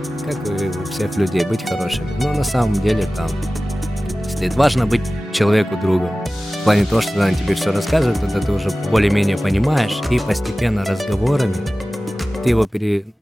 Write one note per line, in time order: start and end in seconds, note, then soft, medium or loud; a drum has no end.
0.00 1.65 D2 medium
0.00 1.61 D3 medium
0.00 1.65 E3 medium
0.00 4.06 B3 medium
0.00 1.62 C#4 medium
0.00 1.65 C#4 medium
0.00 1.63 E4 medium
0.00 1.64 F#4 medium
0.00 1.65 F#4 medium
0.00 1.65 B4 medium
0.00 downlifter medium
0.04 shaker medium
0.19 shaker medium
0.31 shaker medium
0.46 shaker medium
0.58 shaker medium
0.73 shaker medium
0.86 shaker medium
0.99 shaker medium
1.12 shaker medium
1.27 shaker medium
1.40 1.68 D5 medium
1.40 shaker medium
1.54 shaker soft
1.63 3.77 G3 medium
1.63 4.07 G3 medium
1.63 6.22 A3 medium
1.63 3.78 F#4 medium
1.63 4.07 F#4 medium
1.63 2.20 F#5 loud
1.63 shaker medium
1.69 3.80 A4 medium
1.69 3.81 B4 medium
1.81 shaker medium
1.93 4.06 G1 medium
1.93 low conga medium
1.93 shaker medium
2.21 2.33 F#5 loud
2.21 shaker medium
2.34 low bongo medium
2.34 shaker medium
2.47 2.86 E5 medium
2.47 high bongo medium
2.47 low conga medium
2.47 shaker medium
2.62 shaker medium
2.74 shaker medium
2.89 3.79 D5 medium
2.89 shaker medium
3.02 low conga medium
3.02 shaker medium
3.15 shaker medium
3.28 shaker medium
3.43 low bongo medium
3.43 shaker medium
3.56 high bongo medium
3.56 shaker medium
3.70 shaker soft
3.83 low bongo medium
3.83 shaker medium
3.97 shaker medium
4.07 5.16 F#1 medium
4.07 6.24 E3 medium
4.07 6.20 F#3 medium
4.07 6.24 C#4 medium
4.07 6.22 F#4 medium
4.07 6.24 F#4 medium
4.07 low conga medium
4.07 shaker medium
4.12 4.18 G#4 medium
4.12 5.45 E5 medium
4.18 5.47 A4 medium
4.24 shaker soft
4.37 low bongo soft
4.37 shaker medium
4.51 low bongo medium
4.51 shaker medium
4.63 high bongo medium
4.63 low conga medium
4.63 shaker medium
4.78 cross-stick medium
4.78 shaker medium
4.91 shaker medium
5.05 shaker medium
5.46 5.70 E5 medium
5.73 6.12 A5 medium
5.87 5.99 E5 medium
6.00 6.13 A4 medium
6.00 6.13 F#5 medium
6.14 6.39 C#5 medium
6.14 6.39 A5 medium
6.25 6.58 E3 medium
6.25 8.40 E3 medium
6.25 8.40 G3 medium
6.25 6.59 D4 medium
6.25 8.40 D4 medium
6.25 6.59 G4 medium
6.25 6.38 B4 medium
6.25 10.27 F#5 medium
6.25 6.60 F#5 medium
6.25 kick loud
6.25 crash medium
6.25 downlifter medium
6.25 low conga medium
6.25 shaker medium
6.53 7.03 D5 loud
6.53 shaker medium
6.66 6.88 E3 medium
6.66 6.88 D4 medium
6.66 6.89 G4 medium
6.66 6.90 E5 medium
6.66 shaker medium
6.80 kick loud
6.80 high bongo medium
6.80 low conga medium
6.80 shaker medium
6.93 7.47 E3 medium
6.93 7.48 D4 medium
6.93 7.49 G4 medium
6.93 7.49 F#5 medium
6.93 cross-stick medium
6.93 shaker medium
7.07 7.63 E5 loud
7.07 shaker medium
7.21 shaker medium
7.34 kick loud
7.34 low conga medium
7.34 shaker medium
7.48 cross-stick loud
7.48 shaker medium
7.60 7.93 E3 medium
7.60 7.94 D4 medium
7.60 7.94 G4 medium
7.60 8.12 D5 medium
7.60 7.95 E5 medium
7.60 cross-stick loud
7.60 shaker medium
7.75 low bongo medium
7.75 shaker medium
7.88 kick medium
7.88 clap medium
7.88 high bongo medium
7.88 shaker medium
8.01 8.34 E3 medium
8.01 8.34 D4 medium
8.01 8.35 G4 medium
8.01 8.36 F#5 medium
8.01 cross-stick medium
8.01 shaker medium
8.15 kick medium
8.15 high bongo medium
8.15 low bongo medium
8.15 shaker medium
8.29 shaker medium
8.41 8.74 D3 medium
8.41 10.29 D3 medium
8.41 12.65 B3 medium
8.41 8.75 C#4 medium
8.41 10.29 C#4 medium
8.41 10.29 E4 medium
8.41 8.75 F#4 medium
8.41 8.76 B4 medium
8.41 8.76 E5 medium
8.41 kick loud
8.41 low conga medium
8.41 shaker medium
8.69 shaker medium
8.82 9.04 D3 medium
8.82 9.05 C#4 medium
8.82 9.05 F#4 medium
8.82 9.05 B4 medium
8.82 9.06 D5 loud
8.82 shaker medium
8.96 kick loud
8.96 high bongo medium
8.96 low conga medium
8.96 shaker medium
9.09 9.64 D3 medium
9.09 9.64 C#4 medium
9.09 9.65 F#4 medium
9.09 9.65 B4 medium
9.09 9.66 C#5 loud
9.09 cross-stick medium
9.09 shaker medium
9.23 shaker medium
9.37 shaker medium
9.50 kick loud
9.50 low conga medium
9.50 shaker medium
9.64 cross-stick loud
9.64 shaker medium
9.77 9.91 F#5 medium
9.77 9.91 D6 medium
9.77 cross-stick loud
9.77 snare medium
9.77 shaker medium
9.91 10.04 E5 medium
9.91 10.04 C#6 medium
9.91 cross-stick medium
9.91 low bongo medium
9.91 shaker medium
10.04 10.18 D5 medium
10.04 10.18 B5 medium
10.04 kick medium
10.04 clap medium
10.04 high bongo medium
10.04 shaker medium
10.18 10.45 C#5 medium
10.18 10.44 A5 medium
10.18 snare medium
10.18 shaker medium
10.30 12.65 A2 medium
10.30 10.85 G3 medium
10.30 12.65 G3 medium
10.30 10.85 F#4 medium
10.30 10.86 A4 medium
10.30 10.87 B4 loud
10.30 kick medium
10.30 cross-stick medium
10.30 high bongo medium
10.30 low bongo medium
10.30 shaker medium
10.45 snare medium
10.45 shaker medium
10.58 10.86 D5 loud
10.58 kick loud
10.58 low conga medium
10.58 shaker medium
10.85 11.00 E5 loud
10.85 shaker medium
10.98 11.20 G3 medium
10.98 11.21 F#4 medium
10.98 11.22 A4 medium
10.98 11.22 C#5 medium
10.98 11.41 D5 loud
10.98 shaker medium
11.12 kick loud
11.12 high bongo medium
11.12 low conga medium
11.12 shaker medium
11.25 11.80 G3 medium
11.25 11.81 F#4 medium
11.25 11.81 A4 medium
11.25 11.34 A#4 medium
11.25 cross-stick medium
11.25 shaker medium
11.36 11.85 B4 medium
11.36 shaker medium
11.40 11.67 B4 medium
11.54 shaker medium
11.66 12.44 D5 medium
11.66 kick loud
11.66 low conga medium
11.66 shaker medium
11.80 cross-stick loud
11.80 shaker medium
11.92 12.26 G3 medium
11.92 12.26 F#4 medium
11.92 12.27 A4 medium
11.92 12.28 B4 medium
11.92 cross-stick loud
11.92 shaker medium
12.07 low bongo medium
12.07 shaker medium
12.20 kick medium
12.20 clap medium
12.20 high bongo medium
12.20 shaker medium
12.33 12.65 G3 medium
12.33 12.65 F#4 medium
12.33 12.65 A4 medium
12.33 12.65 D5 medium
12.33 cross-stick medium
12.33 shaker medium
12.48 kick medium
12.48 high bongo medium
12.48 low bongo medium
12.48 shaker medium
12.62 shaker medium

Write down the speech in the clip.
как и у всех людей, быть хорошими. Но на самом деле там стоит важно быть человеку другом. В плане того, что она тебе все рассказывает, тогда ты уже более-менее понимаешь, и постепенно разговорами ты его пере...